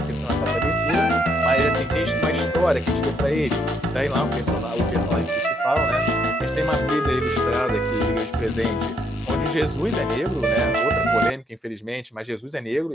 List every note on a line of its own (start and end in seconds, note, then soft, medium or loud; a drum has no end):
0.00 0.23 D2 medium
0.29 0.56 G1 medium
0.29 0.53 D4 medium
0.29 0.53 G4 medium
0.29 0.53 B4 medium
0.29 bombo low medium
0.29 bombo rim medium
0.29 high conga medium
0.29 high timbale medium
0.29 low timbale medium
0.29 short guiro medium
0.46 0.92 E5 medium
0.46 bombo rim medium
0.46 high timbale medium
0.46 short guiro medium
0.62 0.88 A1 medium
0.62 bombo low medium
0.62 bombo rim medium
0.62 high conga soft
0.62 low conga medium
0.62 high timbale medium
0.62 long guiro medium
0.90 1.17 E4 medium
0.90 1.09 G5 loud
0.90 0.96 A5 medium
0.90 bombo rim medium
0.90 high conga medium
0.90 high timbale medium
0.94 1.20 E2 medium
0.94 1.17 C4 medium
0.94 1.17 A4 medium
0.94 short guiro medium
1.09 1.27 F5 medium
1.09 bombo rim medium
1.09 high conga medium
1.09 high timbale medium
1.09 short guiro medium
1.26 1.52 E2 loud
1.26 1.42 E5 medium
1.26 bombo rim medium
1.26 high conga soft
1.26 low conga medium
1.26 high timbale medium
1.26 long guiro medium
1.42 1.72 E5 loud
1.58 1.84 A1 medium
1.58 1.81 C4 medium
1.58 1.81 E4 medium
1.58 1.81 A4 medium
1.58 bombo low medium
1.58 bombo rim medium
1.58 high conga medium
1.58 high timbale medium
1.58 short guiro medium
1.75 1.82 C5 medium
1.75 bombo rim medium
1.75 high timbale medium
1.75 short guiro medium
1.90 2.16 A1 medium
1.90 2.06 C5 medium
1.90 bombo low medium
1.90 bombo rim medium
1.90 high conga soft
1.90 high timbale medium
1.90 long guiro medium
2.06 2.37 D5 medium
2.06 high conga medium
2.22 2.48 E2 medium
2.22 2.45 C4 medium
2.22 2.45 E4 medium
2.22 2.45 A4 medium
2.22 bombo rim medium
2.22 high conga medium
2.22 high timbale medium
2.22 short guiro medium
2.38 2.69 C5 medium
2.38 bombo rim medium
2.38 high timbale medium
2.38 short guiro medium
2.55 2.80 E2 loud
2.55 bombo rim medium
2.55 high conga soft
2.55 low conga medium
2.55 high timbale medium
2.55 long guiro medium
2.86 3.13 A1 medium
2.86 3.09 C4 medium
2.86 3.09 E4 medium
2.86 3.10 A4 medium
2.86 bombo low medium
2.86 bombo rim medium
2.86 high conga medium
2.86 high timbale medium
2.86 low timbale medium
2.86 short guiro medium
3.03 bombo rim medium
3.03 high timbale medium
3.03 short guiro medium
3.19 3.45 D2 medium
3.19 bombo low medium
3.19 bombo rim medium
3.19 high conga soft
3.19 low conga medium
3.19 high timbale medium
3.19 long guiro medium
3.35 high conga medium
3.50 3.77 A1 medium
3.50 3.73 D4 medium
3.50 3.73 F4 medium
3.50 3.74 A4 medium
3.50 bombo rim medium
3.50 high conga medium
3.50 high timbale medium
3.50 short guiro medium
3.67 bombo rim medium
3.67 high timbale medium
3.67 short guiro medium
3.83 4.09 A1 medium
3.83 bombo rim medium
3.83 high conga soft
3.83 low conga medium
3.83 high timbale medium
3.83 long guiro medium
4.14 4.41 D2 medium
4.14 4.37 D4 medium
4.14 4.37 F4 medium
4.14 4.37 G4 medium
4.14 bombo low medium
4.14 bombo rim medium
4.14 high conga medium
4.14 low conga medium
4.14 high timbale medium
4.14 low timbale medium
4.14 short guiro medium
4.32 bombo rim medium
4.32 high timbale medium
4.32 short guiro medium
4.47 4.60 G1 medium
4.47 4.58 B3 medium
4.47 4.58 D4 medium
4.47 4.58 G4 medium
4.47 bombo low loud
4.47 low conga loud
4.47 high timbale loud
4.47 long guiro medium
4.79 4.92 G1 loud
4.79 4.89 B3 medium
4.79 4.90 D4 medium
4.79 4.90 G4 medium
4.79 bombo low medium
4.79 low conga loud
4.79 high timbale loud
4.79 long guiro loud
4.95 5.08 G1 medium
4.95 5.05 B3 medium
4.95 5.05 D4 medium
4.95 5.05 G4 medium
4.95 bombo low medium
4.95 low conga medium
4.95 high timbale medium
4.95 long guiro loud
5.10 5.24 E2 loud
5.10 5.21 D4 medium
5.10 5.21 E4 medium
5.10 5.21 G#4 medium
5.10 bombo low medium
5.10 low conga medium
5.10 high timbale loud
5.10 long guiro medium
5.28 5.43 D5 medium
5.45 5.52 E5 medium
5.59 5.74 F5 medium
5.76 6.28 A1 medium
5.76 5.91 E5 medium
5.76 bombo low medium
5.76 bombo rim medium
5.76 high conga soft
5.76 long guiro medium
5.92 6.37 E5 medium
6.07 6.30 E4 medium
6.07 6.30 A4 medium
6.07 6.31 C5 medium
6.07 bombo rim medium
6.07 high conga medium
6.07 short guiro medium
6.24 bombo rim medium
6.24 high conga medium
6.24 short guiro medium
6.40 6.66 C2 medium
6.40 6.55 C5 medium
6.40 bombo rim medium
6.40 high conga soft
6.40 long guiro medium
6.56 6.86 C5 medium
6.72 6.85 C2 medium
6.72 6.95 E4 medium
6.72 6.95 A4 medium
6.72 6.95 C5 medium
6.72 bombo low medium
6.72 bombo rim medium
6.72 high conga medium
6.72 short guiro medium
6.89 7.18 G#4 medium
6.89 bombo rim medium
6.89 short guiro medium
7.05 7.56 E1 medium
7.05 bombo low medium
7.05 bombo rim medium
7.05 high conga soft
7.05 long guiro medium
7.21 7.36 A4 medium
7.36 7.59 E4 medium
7.36 7.59 G#4 medium
7.36 7.52 G#4 medium
7.36 7.59 B4 medium
7.36 bombo rim medium
7.36 high conga medium
7.36 short guiro medium
7.52 7.71 G#4 medium
7.52 bombo rim medium
7.52 short guiro medium
7.68 7.94 G#1 medium
7.68 8.17 B4 medium
7.68 bombo rim medium
7.68 high conga soft
7.68 long guiro medium
8.00 8.14 G#1 medium
8.00 8.23 E4 medium
8.00 8.23 G#4 medium
8.00 8.23 B4 medium
8.00 bombo low medium
8.00 bombo rim medium
8.00 high conga medium
8.00 short guiro medium
8.17 bombo rim medium
8.17 short guiro medium
8.32 8.85 E1 medium
8.32 bombo low medium
8.32 bombo rim medium
8.32 high conga soft
8.32 long guiro medium
8.49 high conga medium
8.64 8.87 E4 medium
8.64 8.87 G#4 medium
8.64 8.87 B4 medium
8.64 bombo rim medium
8.64 high conga medium
8.64 short guiro medium
8.81 bombo rim medium
8.81 high conga medium
8.81 short guiro medium
8.97 9.23 G#1 medium
8.97 bombo rim medium
8.97 high conga soft
8.97 long guiro medium
9.29 9.42 G#1 medium
9.29 9.52 E4 medium
9.29 9.52 G#4 medium
9.29 9.52 B4 medium
9.29 bombo low medium
9.29 bombo rim medium
9.29 high conga medium
9.29 short guiro medium
9.45 bombo rim medium
9.45 short guiro medium
9.61 10.13 A1 medium
9.61 bombo low medium
9.61 bombo rim medium
9.61 high conga soft
9.61 long guiro medium
9.92 10.16 E4 medium
9.92 10.16 A4 medium
9.92 10.17 C5 medium
9.92 bombo rim medium
9.92 high conga medium
9.92 short guiro medium
10.09 bombo rim medium
10.09 short guiro medium
10.25 10.52 C2 medium
10.25 bombo rim medium
10.25 high conga soft
10.25 long guiro medium
10.43 10.72 D5 medium
10.57 10.71 C2 medium
10.57 10.81 E4 medium
10.57 10.81 A4 medium
10.57 10.81 C5 medium
10.57 bombo low medium
10.57 bombo rim medium
10.57 high conga medium
10.57 short guiro medium
10.74 11.04 E5 loud
10.74 bombo rim medium
10.74 short guiro medium
10.89 11.30 A1 medium
10.89 bombo low medium
10.89 bombo rim medium
10.89 high conga soft
10.89 long guiro medium
11.04 11.30 F5 loud
11.04 high conga medium
11.22 11.30 E4 medium
11.22 11.30 A4 medium
11.22 11.30 C5 medium
11.22 bombo rim medium
11.22 high conga medium
11.22 short guiro medium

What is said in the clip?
Porque não está na fase da leitura, mas assim, tem uma história que a gente lê para ele. Tá aí lá um personagem, o personagem principal, né? A gente tem uma Bíblia ilustrada que liga de presente, onde Jesus é negro, né? Outra polêmica, infelizmente, mas Jesus é negro.